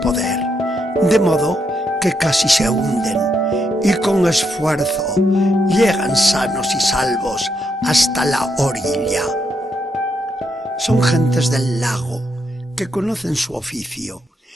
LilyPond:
<<
  \new Staff \with { instrumentName = "Handpan" } { \time 7/8 \key b \minor \tempo 4 = 80 << { e''16 g''16 g''8 fis''16 d''16 b'8 fis''16 g''8. r16 g''16~ | g''16 fis''16 g''8 e''16 b'16 a'8 e''16 fis''8. r16 fis''16~ | fis''16 g''16 g''8 g''16 g''16 fis''8 g''16 g''8. r16 g''16~ | g''16 g''16 g''8 fis''16 d''16 b'8 fis''16 g''8. r16 g''16~ |
g''16 r2. r16 | } \\ { b8 r16 e''8 a'8 g''8 r16 g''8 e''8 | a8 r16 d''8 fis'8 fis''8 r16 fis''8 d''8 | fis'8 r16 g''8 e''8 g''8 r16 g''8 g''8 | b8 r16 e''8 a'8 g''8 r16 g''8 e''8 |
r2. r8 | } >> }
  \new Staff \with { instrumentName = "Handpan" } { \time 7/8 \key b \minor r2. r8 | r2. r8 | g2.~ g8 | r2. r8 |
<b, b b'>2.~ <b, b b'>8 | }
>>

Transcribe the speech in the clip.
poder, de modo que casi se hunden, y con esfuerzo llegan sanos y salvos hasta la orilla. Son gentes del lago que conocen su oficio